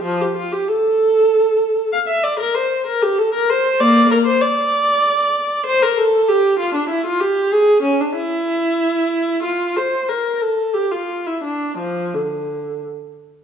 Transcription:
\new Staff \with { instrumentName = "Viola" } { \time 3/4 \key d \minor \tempo 4 = 95 f16 g'16 f'16 g'16 a'2 | f''16 e''16 d''16 bes'16 c''8 bes'16 g'16 a'16 bes'16 c''8 | <bes d''>8 bes'16 c''16 d''2 | c''16 bes'16 a'8 g'8 f'16 d'16 e'16 f'16 g'8 |
gis'8 cis'16 d'16 e'2 | f'8 c''8 bes'8 a'8 g'16 f'8 e'16 | d'8 f8 d4 r4 | }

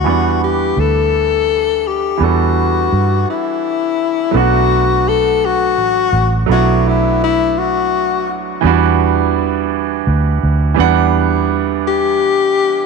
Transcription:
<<
  \new Staff \with { instrumentName = "Tenor saxophone" } { \time 6/8 \key e \minor \tempo 4. = 56 fis'8 g'8 a'4. g'8 | fis'4. e'4. | fis'4 a'8 fis'4. | fis'8 e'8 e'8 fis'4 r8 |
r2. | r4. g'4. | }
  \new Staff \with { instrumentName = "Grand piano" } { \time 6/8 \key e \minor <e g b d' fis''>2. | <e g b d' a'>2. | <fis a b d' fis'>2. | <fis a b d' e'>2. |
<e g b d' fis'>2. | <e g b d' fis''>2. | }
  \new Staff \with { instrumentName = "Fingered electric bass" } { \clef bass \time 6/8 \key e \minor e,4 d,2 | e,4 g,8 r4. | b,,2 a,,8 a,,8 | b,,2. |
e,2 d,8 d,8 | e,2. | }
>>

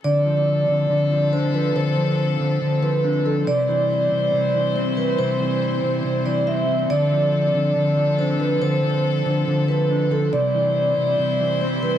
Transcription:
<<
  \new Staff \with { instrumentName = "Vibraphone" } { \time 4/4 \key d \dorian \tempo 4 = 140 d''2. c''8 b'8 | c''2~ c''8 b'4 a'8 | d''2. c''8 b'8 | c''2~ c''8 d''8 e''4 |
d''2. c''8 b'8 | c''2~ c''8 b'4 a'8 | d''2. c''8 b'8 | }
  \new Staff \with { instrumentName = "String section" } { \time 4/4 \key d \dorian << { <f d' a'>1~ | <f d' a'>1 | <g e' c''>1~ | <g e' c''>1 |
<f d' a'>1~ | <f d' a'>1 | <g e' c''>1 | } \\ { c'1~ | c'1~ | c'1~ | c'1~ |
c'1~ | c'1 | c'1 | } >> }
  \new Staff \with { instrumentName = "Clean electric guitar" } { \clef bass \time 4/4 \key d \dorian d8 f4 d8 d8 f8 d'8 f8 | d8 f4 d8 d8 f8 d'8 f8 | c8 e4 c8 c8 e8 c'8 e8 | c8 e4 c8 c8 e8 c'8 e8 |
d8 f4 d8 d8 f8 d'8 f8 | d8 f4 d8 d8 f8 d'8 f8 | c8 e4 c8 c8 e8 c'8 e8 | }
>>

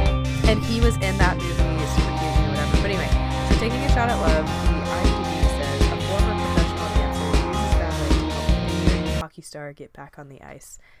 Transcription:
<<
  \new Staff \with { instrumentName = "Clean electric guitar" } { \time 4/4 \key c \minor \tempo 4 = 156 <c g'>8 d'8 g'8 d'8 g'8 d'8 c'8 g'8 | c8 c'8 g'8 ees'8 g8 g'8 ees'8 g'8 | c8 c'8 g'8 ees'8 g8 g'8 ees'8 f8 | f8 c'8 aes'8 f'8 c'8 aes'8 f'8 aes'8 |
f8 c'8 aes'8 f'8 c'8 aes'8 f'8 aes'8 | ees8 bes8 bes'8 ees'8 f8 bes'8 ees'8 bes'8 | }
  \new Staff \with { instrumentName = "Overdriven electric guitar" } { \time 4/4 \key c \minor r1 | <c g c' ees' g'>8 <c' ees' g'>8 <g c' ees' g'>8 <c' ees' g'>8 <c g c' ees' g'>8 <c' ees' g'>8 <g c' ees' g'>8 <c' ees' g'>8 | <c g c' ees' g'>8 <c' ees' g'>8 <g c' ees' g'>8 <c' ees' g'>8 <c g c' ees' g'>8 <c' ees' g'>8 <g c' ees' g'>8 <f aes c' aes'>8 | <f, c f aes c' aes'>8 <f aes c' aes'>8 <f aes c' aes'>8 <f aes c' aes'>8 <f, c f aes c' aes'>8 <f aes c' aes'>8 <f aes c' aes'>8 <f aes c' aes'>8 |
<f, c f aes c' aes'>8 <f aes c' aes'>8 <f aes c' aes'>8 <f aes c' aes'>8 <f, c f aes c' aes'>8 <f aes c' aes'>8 <f aes c' aes'>8 <f aes c' aes'>8 | <ees f bes ees'>8 <f bes ees'>8 <ees f bes ees'>8 <f bes ees'>8 <ees f bes ees'>8 <f bes ees'>8 <ees f bes ees'>8 <f bes ees'>8 | }
  \new Staff \with { instrumentName = "Fingered electric bass" } { \clef bass \time 4/4 \key c \minor c,8. aes,,16 g,,8 f,,8 g,,8 c,8 bes,,8 bes,,8 | c,8. c,4~ c,16 g,,8 d,4 bes,,8 | c,8. c,4~ c,16 g,,8 c,4 f,,8~ | f,,8. f,,4~ f,,16 c,8 g,,4 g,,8 |
f,,8. f,,4~ f,,16 c,8 f,4 d,8 | ees,8. ees,4~ ees,16 bes,,8 f,4 d,8 | }
  \new DrumStaff \with { instrumentName = "Drums" } \drummode { \time 4/4 <hh bd>8 hho8 <hh bd sn>8 hho8 <hh bd>8 hho8 <hh bd sn>8 hho8 | <hh bd>8 hho8 <hh bd sn>8 hho8 <hh bd>8 hho8 <hh bd sn>8 hho8 | <hh bd>8 hho8 <hh bd sn>8 hho8 <hh bd>8 hho8 <hh bd sn>8 hho8 | <hh bd>8 hho8 <hh bd sn>8 hho8 <hh bd>8 hho8 <hh bd sn>8 hho8 |
<hh bd>8 hho8 <hh bd sn>8 hho8 <hh bd>8 hho8 <hh bd sn>8 hho8 | <hh bd>8 hho8 <hh bd sn>8 hho8 <hh bd>8 hho8 <hh bd sn>8 hho8 | }
>>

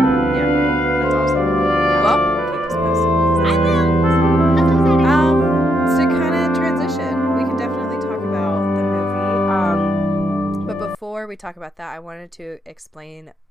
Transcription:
<<
  \new Staff \with { instrumentName = "Trumpet" } { \time 4/4 \key c \major \tempo 4 = 88 f''2 f''4. r8 | c''2. c''4 | c''2 c''4 c''4 | d''2.~ d''8 d''8 | }
  \new Staff \with { instrumentName = "Flugelhorn" } { \time 4/4 \key c \major b'4. c''8 d''4. b'16 d''16 | c''4 b'8. r16 a'16 g'16 e'16 f'16 g'8 g'8 | f'4 d'4 c'8 d'16 e'16 d'4 | b2.~ b8 r8 | }
  \new Staff \with { instrumentName = "French horn" } { \time 4/4 \key c \major f8 d'8 b8 a8 g8 f4 r8 | a4 g8 b8 c'2 | d'8 c'8 b8 a8 c'4 b8 a8 | g2.~ g8 r8 | }
  \new Staff \with { instrumentName = "Euphonium" } { \clef bass \time 4/4 \key c \major b2 b4 a8 r8 | g2. g4 | a2 a4 a4 | g4 g4 e4 d8 f8 | }
  \new Staff \with { instrumentName = "Tuba" } { \clef bass \time 4/4 \key c \major d,2.~ d,8 r8 | e,1 | f,2 fis,2 | g,2.~ g,8 r8 | }
>>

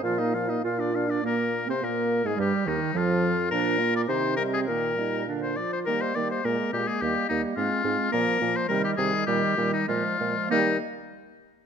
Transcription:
<<
  \new Staff \with { instrumentName = "Flute" } { \time 2/4 \key ees \major \tempo 4 = 103 f''4 r4 | bes'8. c''16 bes'8. aes'16 | g'8 ees'8 f'4 | d''8 f''8 c''8 ees''8 |
g''8 ees''8 f''8 d''8 | ees''8 ees''8 d''8 d''8 | ees''8 ees''8 f''8 f''8 | d''8 d''8 ees''8 ees''8 |
ees''8 ees''8 d''8 d''8 | ees''8 r4. | }
  \new Staff \with { instrumentName = "Oboe" } { \time 2/4 \key ees \major f''16 ees''16 f''16 ees''16 f''16 d''16 f''16 d''16 | bes'8. c''16 bes'8. aes'16 | g'8 ees'8 f'4 | bes'8. d''16 c''8 bes'16 aes'16 |
bes'4 r16 c''16 d''16 c''16 | bes'16 c''16 d''16 c''16 bes'8 g'16 aes'16 | g'8 ees'8 f'4 | bes'8. c''16 bes'16 g'16 aes'8 |
g'8. ees'16 f'4 | ees'8 r4. | }
  \new Staff \with { instrumentName = "Clarinet" } { \time 2/4 \key ees \major f'16 ees'16 f'16 ees'16 f'16 d'16 f'16 d'16 | bes8. c'16 bes8. aes16 | g8 ees8 f4 | d'8 f'8 ees'8 c'8 |
bes8 ees'8 d'8 f'8 | bes8 bes8 bes8 bes8 | bes8 bes8 c'8 c'8 | bes8 bes8 g8 g8 |
g8 g8 aes8 aes8 | bes8 r4. | }
  \new Staff \with { instrumentName = "French horn" } { \clef bass \time 2/4 \key ees \major f16 bes16 f16 bes16 f'8 d'8 | bes8. c'16 bes8. aes16 | g8 ees8 f4 | f8 bes8 ees8 g8 |
ees8 g8 d8 f8 | g8 g8 aes8 aes8 | g8 g8 aes8 aes8 | f8 f8 ees8 ees8 |
ees8 ees8 f8 f8 | g8 r4. | }
  \new Staff \with { instrumentName = "Bassoon" } { \clef bass \time 2/4 \key ees \major bes,4 bes,4 | bes,8. c16 bes,8. aes,16 | g,8 ees,8 f,4 | bes,4 c4 |
bes,4. r8 | ees8 ees8 bes,8 bes,8 | ees,8 ees,8 aes,8 aes,8 | bes,8 bes,8 c8 c8 |
bes,8 bes,8 bes,8 bes,8 | ees8 r4. | }
>>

